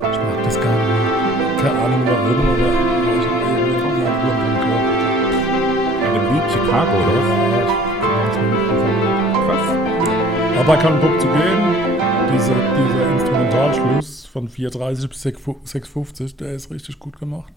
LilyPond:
<<
  \new Staff \with { instrumentName = "Harp" } { \time 3/4 \key a \minor \tempo 4 = 90 <g' a'>16 c''16 c''16 a'8 c''16 a'16 g''16 g''16 a'8 g''16 | f'16 a'16 a'16 f'8 a'16 f'16 e''16 e''16 f'8 e''16 | c'16 e'16 e'16 c'8 e'16 c'16 b'16 b'16 c'8 b'16 | g'16 b'16 b'16 g'8 b'16 g'16 f''16 f''16 g'8 f''16 |
a'16 c''16 c''16 a'8 c''16 a'16 g''16 g''16 a'8 g''16 | f'16 a'16 a'16 f'8 a'16 f'16 e''16 e''16 f'8 e''16 | c'16 e'16 e'16 c'8 e'16 c'16 b'16 b'16 c'8 b'16 | }
  \new Staff \with { instrumentName = "Viola" } { \time 3/4 \key a \minor r4 a'4 c''8 a'8 | f'4 e'8 a'8 g'8 f'8 | e'4 a'4 g'4 | f'2 g'8 f'8 |
e'8 g'4. e'8 c'8 | e'4 f'8 a'4. | c''8 d''8 c''8 b'8 a'8 g'8 | }
  \new Staff \with { instrumentName = "Felt piano" } { \time 3/4 \key a \minor << { e''2. | d''4 c''2 | e''2. | d''4 b'4. b''8 |
c'''2 c'''4 | b''4 a''4. r8 | g''2 e''4 | } \\ { a,16 e'16 g16 c''16 e'16 f'16 e'16 g16 e16 c''16 g'16 e'16 | a,16 e'16 f16 c''16 e'16 f'16 e'16 f16 a16 c''16 f'16 e'16 | a,16 e'16 g16 c''16 e'16 f'16 e'16 g16 e16 c''16 g'16 e'16 | a,16 f'16 g16 d''16 f'16 g'16 f'16 g16 f16 d''16 g'16 f'16 |
a,16 e'16 g16 c''16 e'16 f'16 e'16 g16 e16 c''16 g'16 e'16 | a,16 e'16 f16 c''16 e'16 f'16 e'16 f16 a16 c''16 f'16 e'16 | a,16 e'16 g16 b'16 e'16 f'16 e'16 g16 e16 b'16 g'16 e'16 | } >> }
  \new Staff \with { instrumentName = "Violin section" } { \time 3/4 \key a \minor g'2. | f'2. | g'2. | f'2. |
g16 a16 c'16 e'16 c'16 a16 g16 a16 c'16 e'16 c'16 a16 | a16 c'16 e'16 f'16 e'16 c'16 a16 c'16 e'16 f'16 e'16 c'16 | g16 b16 c'16 e'16 c'16 b16 g16 b16 c'16 e'16 c'16 b16 | }
  \new Staff \with { instrumentName = "Cello" } { \clef bass \time 3/4 \key a \minor c'2.~ | c'2. | c'2. | g2. |
g2. | f2. | g2. | }
>>